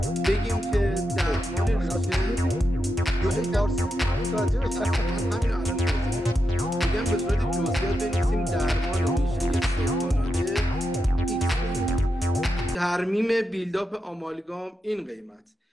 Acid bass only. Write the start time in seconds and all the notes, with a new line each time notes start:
0.03 F3
0.26 F2
0.40 G#2
0.50 F2
0.73 F2
0.86 F3
1.10 F2
1.20 G#2
1.33 F2
1.57 F2
1.67 F3
1.90 F2
2.04 G#2
2.14 F2
2.37 F2
2.51 F3
2.74 F2
2.84 G#2
2.97 F2
3.21 F2
3.31 F3
3.54 F2
3.68 G#2
3.78 F2
4.01 F2
4.15 F3
4.38 F2
4.48 G#2
4.61 F2
4.85 F2
4.95 F3
5.19 F2
5.32 G#2
5.42 F2
5.65 F2
5.79 F2
6.02 G#2
6.12 C3
6.26 A#2
6.49 F2
6.59 F3
6.83 F2
6.96 F1
7.06 F2
7.29 F2
7.43 F3
7.66 F2
7.76 F1
7.90 F2
8.13 F2
8.23 F3
8.46 F2
8.60 F1
8.70 F2
8.93 F2
9.07 F3
9.30 F2
9.40 F1
9.54 F2
9.77 F2
9.87 F3
10.11 F2
10.24 F1
10.34 F2
10.57 F2
10.71 F3
10.94 F2
11.04 F1
11.18 F2
11.41 F2
11.51 F3
11.75 F2
11.88 F1
11.98 F2
12.22 F2
12.35 F3
12.58 F2
12.69 F1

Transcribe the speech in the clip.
بگیم که درمان ریشه یه فارسی بگیم من متوجه بشم. من همینو الان توضیح میدم. میگم به صورت جزئیات بنویسیم درمان ریشه سه کاناله X قیمت. ترمیم بیلداپ آمالگام این قیمت.